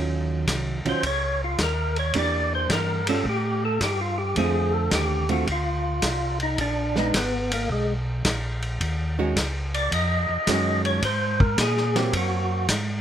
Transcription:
0.00 0.46 D#2 medium
0.00 0.78 D#3 soft
0.00 0.78 F#3 soft
0.00 0.78 C#4 medium
0.00 0.79 F4 medium
0.47 0.82 C2 medium
0.47 kick soft
0.47 snare medium
0.47 hi-hat pedal medium
0.47 ride medium
0.85 0.94 C2 soft
0.85 1.02 D#3 medium
0.85 1.02 F#3 medium
0.85 1.02 C#4 medium
0.85 1.02 F4 medium
0.85 1.05 C5 medium
0.85 ride soft
1.03 1.57 C#2 medium
1.03 1.42 C#5 medium
1.03 kick soft
1.03 ride medium
1.44 1.60 F4 medium
1.58 2.13 D#2 medium
1.58 kick soft
1.58 snare medium
1.58 hi-hat pedal medium
1.58 ride medium
1.63 1.97 A#4 medium
1.96 2.15 C#5 medium
1.96 ride soft
2.14 2.68 E2 medium
2.14 3.00 E3 medium
2.14 3.00 A#3 medium
2.14 3.01 D4 medium
2.14 3.01 G4 medium
2.14 kick soft
2.14 ride medium
2.19 2.53 D5 medium
2.55 2.71 C5 medium
2.69 3.23 G2 medium
2.69 3.08 A#4 medium
2.69 kick soft
2.69 snare medium
2.69 hi-hat pedal soft
2.69 ride medium
3.07 3.24 G3 medium
3.07 3.24 C#4 medium
3.07 3.25 F4 medium
3.07 3.26 A4 medium
3.07 ride medium
3.25 3.79 A2 medium
3.25 kick soft
3.29 3.64 G4 medium
3.65 3.81 A4 medium
3.80 4.34 G2 medium
3.80 4.00 G4 medium
3.80 kick soft
3.80 snare medium
3.80 hi-hat pedal medium
3.80 ride medium
4.01 4.18 F4 medium
4.18 4.36 G4 medium
4.35 4.90 F2 medium
4.35 5.23 D3 medium
4.35 5.22 A3 medium
4.35 5.23 C4 medium
4.35 5.23 F4 medium
4.35 4.73 G#4 medium
4.35 kick soft
4.35 ride medium
4.73 4.91 A4 loud
4.91 5.45 D#2 medium
4.91 5.30 G4 medium
4.91 kick soft
4.91 snare medium
4.91 hi-hat pedal soft
4.91 ride medium
5.29 5.45 D3 medium
5.29 5.45 A3 medium
5.29 5.46 C4 medium
5.29 5.46 F4 medium
5.29 5.48 F#4 medium
5.29 ride soft
5.47 6.01 D2 medium
5.47 kick soft
5.47 ride medium
5.52 6.38 F4 medium
6.02 6.56 C2 medium
6.02 kick soft
6.02 snare medium
6.02 hi-hat pedal medium
6.02 ride medium
6.40 6.59 D#4 medium
6.40 ride soft
6.58 7.12 A#1 medium
6.58 6.96 D4 medium
6.58 kick soft
6.58 ride medium
6.96 7.12 G#3 medium
6.96 7.13 B3 medium
6.96 7.13 D4 medium
6.96 7.15 D#4 medium
6.96 snare soft
7.13 7.67 G#1 medium
7.13 7.52 B3 medium
7.13 kick soft
7.13 snare medium
7.13 hi-hat pedal medium
7.13 ride medium
7.52 7.70 A#3 medium
7.52 ride medium
7.69 8.23 B1 medium
7.69 7.94 G#3 medium
7.69 kick soft
8.25 8.79 A#1 medium
8.25 kick soft
8.25 snare medium
8.25 hi-hat pedal medium
8.25 ride medium
8.62 ride soft
8.81 9.35 D#2 medium
8.81 kick soft
8.81 ride medium
9.19 9.35 D#3 medium
9.19 9.35 G#3 medium
9.19 9.35 C#4 medium
9.19 9.35 F#4 medium
9.36 9.90 C#2 medium
9.36 kick soft
9.36 snare medium
9.36 hi-hat pedal medium
9.36 ride medium
9.74 9.91 D5 medium
9.74 ride soft
9.91 10.26 F2 medium
9.91 10.82 D#5 medium
9.91 kick soft
9.91 ride medium
10.29 10.38 F2 soft
10.47 11.01 F#2 medium
10.47 11.04 D#3 medium
10.47 11.04 G#3 medium
10.47 11.04 C#4 medium
10.47 11.04 F#4 medium
10.47 kick soft
10.47 snare medium
10.47 hi-hat pedal medium
10.47 ride medium
10.85 11.03 C#5 medium
10.85 ride soft
11.02 11.56 G#2 medium
11.02 11.40 C5 medium
11.02 kick soft
11.02 ride medium
11.40 11.58 A#4 medium
11.40 kick medium
11.58 12.12 A#2 medium
11.58 11.96 G#4 medium
11.58 kick soft
11.58 snare medium
11.58 hi-hat pedal soft
11.58 ride medium
11.77 snare soft
11.96 12.66 F#3 medium
11.96 12.66 A#3 medium
11.96 12.66 C4 medium
11.96 12.13 G4 medium
11.96 snare medium
11.96 ride medium
12.13 12.68 F#2 medium
12.13 12.67 F#4 medium
12.13 kick soft
12.13 ride medium
12.69 13.01 G#2 medium
12.69 kick soft
12.69 snare medium
12.69 hi-hat pedal medium
12.69 ride medium

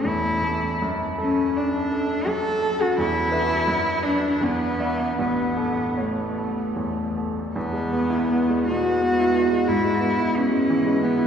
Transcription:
0.00 0.78 A1 soft
0.00 0.44 A4 soft
0.00 0.84 C#5 soft
0.05 0.67 E2 soft
0.05 0.82 E4 medium
0.44 0.82 A4 soft
0.82 2.95 F#2 soft
1.18 1.59 C#4 medium
1.18 1.77 A4 soft
1.56 2.29 D4 medium
1.56 2.14 D5 soft
1.92 2.49 A4 soft
2.27 2.84 F#3 soft
2.27 2.83 A4 medium
2.63 2.99 A4 soft
2.81 2.98 F#4 medium
2.98 3.65 E2 soft
2.98 4.06 E4 medium
3.32 3.64 B4 soft
3.32 3.64 E5 soft
3.67 4.40 F#2 soft
4.02 4.45 D4 medium
4.02 4.37 D5 soft
4.41 5.16 E2 soft
4.41 5.20 B3 medium
4.80 5.15 D5 soft
4.80 5.15 E5 soft
5.18 7.52 A1 soft
5.18 6.02 B3 medium
5.57 6.21 A4 soft
5.97 7.19 A3 soft
5.97 6.61 C#5 soft
6.38 7.01 A4 soft
6.76 7.41 E2 soft
7.18 7.56 A4 soft
7.56 9.64 E2 soft
7.56 8.64 B3 medium
7.73 8.03 G#3 soft
7.92 8.23 B3 soft
8.10 8.42 E4 soft
8.30 8.61 B3 soft
8.49 8.79 G#3 soft
8.68 8.96 B2 soft
8.68 9.69 F#4 medium
8.85 9.12 G#3 soft
9.01 9.28 B3 soft
9.20 9.45 E4 soft
9.35 9.61 B3 soft
9.52 9.68 G#3 soft
9.67 11.27 G#2 soft
9.67 10.39 E4 medium
9.84 10.12 G#3 soft
10.00 10.28 B3 soft
10.18 10.46 E4 soft
10.34 10.63 B3 soft
10.34 11.05 C#4 medium
10.52 10.80 G#3 soft
10.70 10.97 E3 soft
10.86 11.13 G#3 soft
11.03 11.27 B3 soft
11.03 11.27 B3 medium
11.18 11.27 E4 soft

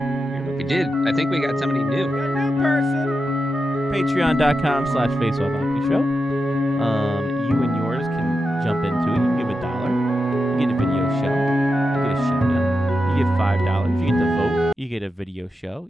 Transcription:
0.00 0.93 C#3 medium
0.00 0.24 B3 medium
0.00 0.45 G#5 medium
0.46 0.59 G#4 medium
0.69 0.82 C#4 medium
0.69 0.95 F#5 medium
0.93 4.22 C#3 medium
0.93 1.19 C#4 medium
0.93 1.42 E5 medium
1.40 1.53 G#4 medium
1.40 1.90 D#5 medium
1.64 1.89 C#4 medium
1.88 2.11 C#5 medium
2.11 2.23 G#4 medium
2.11 2.33 E5 medium
2.34 2.47 C#4 medium
2.34 2.45 G#5 medium
2.57 2.82 C#4 medium
2.57 3.02 F#5 medium
3.04 3.17 G#4 medium
3.04 3.13 E5 medium
3.11 3.21 D#5 medium
3.19 3.51 E5 medium
3.27 3.53 C#4 medium
3.53 3.77 D#5 medium
3.74 3.87 G#4 medium
3.74 3.97 E5 medium
3.97 4.10 C#4 medium
3.97 4.70 E5 medium
4.21 5.84 C#3 medium
4.21 4.46 B3 medium
4.68 4.80 F#4 medium
4.68 5.05 D#5 medium
4.91 5.16 B3 medium
5.03 5.14 C#5 medium
5.15 5.39 G#4 medium
5.37 5.50 G#4 medium
5.37 5.63 A4 medium
5.61 5.73 C#4 medium
5.61 5.86 B4 medium
5.84 7.47 C#3 medium
5.84 6.10 C#4 medium
5.84 6.78 C#5 medium
6.31 6.44 G#4 medium
6.54 6.80 C#4 medium
6.79 7.52 C#5 medium
7.02 7.15 G#4 medium
7.25 7.39 C#4 medium
7.50 9.17 E3 medium
7.50 9.14 E3 medium
7.50 7.76 B3 medium
7.50 10.75 B3 soft
7.50 9.14 G#4 medium
7.50 8.00 E5 medium
7.50 frame drum medium
7.74 frame drum soft
7.97 8.10 G#4 medium
7.97 8.46 G#5 medium
8.21 8.46 B3 medium
8.21 frame drum soft
8.45 8.70 F#5 medium
8.68 8.81 G#4 medium
8.68 8.93 E5 medium
8.68 frame drum soft
8.91 9.04 B3 medium
8.91 9.18 D#5 medium
8.91 frame drum soft
9.15 10.80 B2 medium
9.15 10.77 D#3 medium
9.15 9.40 B3 medium
9.15 10.77 C#4 medium
9.15 9.64 C#5 medium
9.15 frame drum medium
9.39 frame drum soft
9.61 9.74 F#4 medium
9.61 10.10 B4 medium
9.85 10.10 B3 medium
9.85 frame drum soft
10.09 10.80 C#5 medium
10.32 10.44 G#4 medium
10.32 frame drum soft
10.55 10.67 B3 medium
10.55 frame drum soft
10.78 12.43 C#3 medium
10.78 12.41 C#3 medium
10.78 12.41 G#3 medium
10.78 11.03 C#4 medium
10.78 12.41 E4 medium
10.78 11.12 E5 medium
10.78 frame drum medium
11.02 frame drum soft
11.25 11.37 G#4 medium
11.25 11.73 G#5 medium
11.48 11.73 C#4 medium
11.48 frame drum soft
11.72 11.97 F#5 medium
11.94 12.07 G#4 medium
11.94 12.20 E5 medium
11.94 frame drum soft
12.18 12.31 B3 medium
12.18 12.40 D#5 medium
12.41 14.09 F#2 medium
12.41 14.06 F#3 medium
12.41 12.67 B3 medium
12.41 14.06 C#4 medium
12.41 14.06 B4 medium
12.41 12.90 C#5 medium
12.41 frame drum medium
12.89 13.02 F#4 medium
12.89 13.38 B4 medium
13.12 13.38 B3 medium
13.12 frame drum soft
13.36 13.81 B5 medium
13.59 13.73 F#4 medium
13.59 frame drum soft
13.84 13.96 B3 medium
13.84 frame drum soft
14.07 14.73 E2 medium
14.07 14.73 E3 medium
14.07 14.33 B3 medium
14.07 14.73 B3 medium
14.07 14.73 G#4 medium
14.07 14.58 G#5 medium
14.07 frame drum medium
14.32 frame drum soft
14.54 14.67 G#4 medium
14.54 14.73 F#5 medium

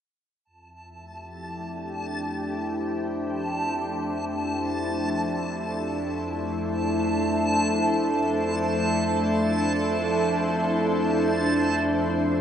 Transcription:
0.45 12.41 F2 medium
0.45 11.86 A5 medium
0.65 12.41 E4 medium
0.96 12.41 A3 medium
0.96 6.81 G4 medium
1.41 12.41 D4 medium
2.47 12.41 C5 medium
6.54 12.41 A4 medium
11.87 12.41 A5 medium

